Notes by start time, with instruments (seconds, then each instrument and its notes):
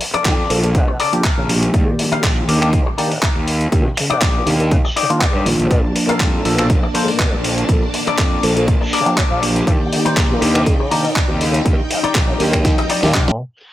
0.00 muted clean electric guitar stroke, open hi-hat
0.13 clean electric guitar A4 A#4 D5, muted fingered electric bass stroke, closed hi-hat
0.25 fingered electric bass F2, kick, clap, closed hi-hat
0.50 fingered electric bass A#1, tine electric piano F3 A#3 D4 A4, open hi-hat
0.63 tine electric piano F3 A#3 D4 A4, closed hi-hat
0.75 kick, closed hi-hat
0.88 muted clean electric guitar stroke
0.99 clean electric guitar A4 A#4 D5, open hi-hat
1.13 tine electric piano F3 A#3 D4 G4, closed hi-hat
1.24 clean electric guitar A4 A#4 F5, kick, clap, closed hi-hat
1.38 fingered electric bass A#1
1.49 tine electric piano F3 A#3 D4 G4, open hi-hat
1.63 closed hi-hat
1.73 fingered electric bass D#2, tine electric piano D#3 A#3 G4 D5, muted clean electric guitar stroke, kick, closed hi-hat
1.87 muted clean electric guitar stroke
1.99 muted clean electric guitar stroke, open hi-hat
2.12 clean electric guitar D#4 G4 F5, muted fingered electric bass stroke, closed hi-hat
2.23 fingered electric bass A#1, kick, clap, closed hi-hat
2.48 fingered electric bass D#2, tine electric piano D#3 A#3 D4 G4, open hi-hat
2.62 tine electric piano D#3 A#3 D4 G4, finger snap, closed hi-hat
2.73 kick, closed hi-hat
2.86 muted clean electric guitar stroke
2.98 tine electric piano D#3 A#3 D4 G4, clean electric guitar D#4 G4 D5, open hi-hat
3.11 open hi-hat
3.22 clean electric guitar D#4 G4 A#4, kick, clap, closed hi-hat
3.36 fingered electric bass D#2
3.48 open hi-hat
3.61 closed hi-hat
3.72 fingered electric bass D#2, tine electric piano D#3 A#3 D4 G4, muted clean electric guitar stroke, kick, closed hi-hat
3.85 muted clean electric guitar stroke
3.97 finger snap, muted clean electric guitar stroke, open hi-hat
4.10 clean electric guitar D#4 G4 D5, muted fingered electric bass stroke, closed hi-hat
4.21 fingered electric bass A#1, kick, clap, closed hi-hat
4.46 fingered electric bass D#2, tine electric piano D#3 A#3 D4 G4, open hi-hat
4.59 tine electric piano D#3 A#3 D4 G4, closed hi-hat
4.71 kick, closed hi-hat
4.84 muted clean electric guitar stroke
4.96 clean electric guitar D#4 G4 D5, open hi-hat
5.09 tine electric piano D#3 A#3 D4 F4, closed hi-hat
5.21 clean electric guitar D#4 G4 D5, kick, clap, closed hi-hat
5.34 fingered electric bass G2
5.45 fingered electric bass A#1, tine electric piano D#3 A#3 D4 F4, open hi-hat
5.59 fingered electric bass A#1, closed hi-hat
5.70 fingered electric bass A#1, tine electric piano F3 A#3 D4 A5, string machine A#3 D4 A5, muted clean electric guitar stroke, kick, closed hi-hat
5.84 muted clean electric guitar stroke
5.95 muted clean electric guitar stroke, open hi-hat
6.09 clean electric guitar A4 A#4 F5, muted fingered electric bass stroke, closed hi-hat
6.20 fingered electric bass F2, kick, clap, closed hi-hat
6.44 fingered electric bass A#1, tine electric piano F3 A#3 D4 A4, open hi-hat
6.58 tine electric piano F3 A#3 D4 A4, finger snap, closed hi-hat
6.70 kick, closed hi-hat
6.83 muted clean electric guitar stroke
6.94 tine electric piano F3 A#3 D4 A4, clean electric guitar A4 A#4 C5, open hi-hat
7.08 open hi-hat
7.19 clean electric guitar A4 A#4 D5, kick, clap, closed hi-hat
7.33 fingered electric bass A#1
7.44 open hi-hat
7.58 closed hi-hat
7.68 fingered electric bass A#1, tine electric piano F3 A#3 D4 A4, muted clean electric guitar stroke, kick, closed hi-hat
7.82 muted clean electric guitar stroke
7.94 muted clean electric guitar stroke, open hi-hat
8.07 clean electric guitar A4 A#4 D5, muted fingered electric bass stroke, closed hi-hat
8.18 fingered electric bass F2, kick, clap, closed hi-hat
8.43 fingered electric bass A#1, tine electric piano F3 A#3 D4 A4, open hi-hat
8.56 tine electric piano F3 A#3 D4 A4, closed hi-hat
8.68 kick, closed hi-hat
8.81 muted clean electric guitar stroke
8.93 clean electric guitar A4 A#4 D5, open hi-hat
9.05 tine electric piano F3 A#3 D4 G4, closed hi-hat
9.18 clean electric guitar A4 A#4 D5, kick, clap, closed hi-hat
9.30 fingered electric bass A#1
9.42 tine electric piano F3 A#3 D4 G4, open hi-hat
9.56 closed hi-hat
9.66 fingered electric bass D#2, tine electric piano D#3 A#3 G4 D5, string machine D#4 D5 G5, muted clean electric guitar stroke, kick, closed hi-hat
9.80 muted clean electric guitar stroke
9.92 muted clean electric guitar stroke, open hi-hat
10.05 clean electric guitar D#4 G4 C5, muted fingered electric bass stroke, closed hi-hat
10.17 fingered electric bass A#1, kick, clap, closed hi-hat
10.41 fingered electric bass D#2, tine electric piano D#3 A#3 D4 G4, open hi-hat
10.55 tine electric piano D#3 A#3 D4 G4, finger snap, closed hi-hat
10.66 kick, closed hi-hat
10.80 muted clean electric guitar stroke
10.90 tine electric piano D#3 A#3 D4 G4, clean electric guitar D#4 G4 A#4, open hi-hat
11.05 open hi-hat
11.15 clean electric guitar D#4 G4 D5, kick, clap, closed hi-hat
11.29 fingered electric bass D#2
11.41 open hi-hat
11.54 closed hi-hat
11.65 fingered electric bass D#2, tine electric piano D#3 A#3 D4 G4, muted clean electric guitar stroke, kick, closed hi-hat
11.78 muted clean electric guitar stroke
11.90 muted clean electric guitar stroke, open hi-hat
12.03 clean electric guitar D#4 G4 D5, muted fingered electric bass stroke, closed hi-hat
12.15 fingered electric bass A#1, kick, clap, closed hi-hat
12.39 fingered electric bass D#2, tine electric piano D#3 A#3 D4 G4, open hi-hat
12.53 tine electric piano D#3 A#3 D4 G4, finger snap, kick, closed hi-hat
12.65 kick, snare, closed hi-hat
12.78 muted clean electric guitar stroke, closed hi-hat
12.89 clean electric guitar D#4 G4 D5, open hi-hat
13.03 fingered electric bass D#2, tine electric piano D#3 A#3 D4 G4, snare, open hi-hat
13.14 clean electric guitar D#4 G4 D5 F5, kick, snare, clap, closed hi-hat
13.28 fingered electric bass A#1, tine electric piano D#3 A#3 D4 G4, snare